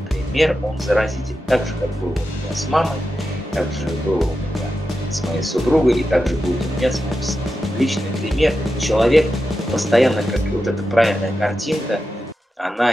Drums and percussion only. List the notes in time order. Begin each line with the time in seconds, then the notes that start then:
0.11 kick, snare, closed hi-hat
0.80 snare, closed hi-hat
1.48 snare, closed hi-hat
2.16 kick, snare, crash
2.51 snare
2.85 snare, closed hi-hat
3.19 snare
3.53 snare, closed hi-hat
3.87 snare
4.21 kick, snare, closed hi-hat
4.55 snare
4.90 snare, closed hi-hat
5.24 snare
5.58 snare, closed hi-hat
5.92 snare
6.26 kick, snare
6.44 snare
6.61 snare
6.77 snare
6.94 snare
7.12 snare
7.29 snare
7.46 snare
7.63 snare
7.80 snare
7.97 snare
8.14 snare
8.31 kick, snare
8.48 snare
8.66 snare
8.83 snare
9.00 snare
9.16 snare
9.34 snare
9.51 snare
9.59 snare
9.68 snare
9.76 snare
9.85 snare
9.93 snare
10.02 snare
10.11 snare
10.19 snare
10.28 snare
10.36 kick, closed hi-hat
11.04 snare, closed hi-hat
11.72 snare, closed hi-hat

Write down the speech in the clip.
пример, он заразительный. Так же, как было у меня с мамой, так же было у меня с моей супругой, и также будет у меня с моим сыном. Личный пример. Человек постоянно, как вот эта правильная картинка, она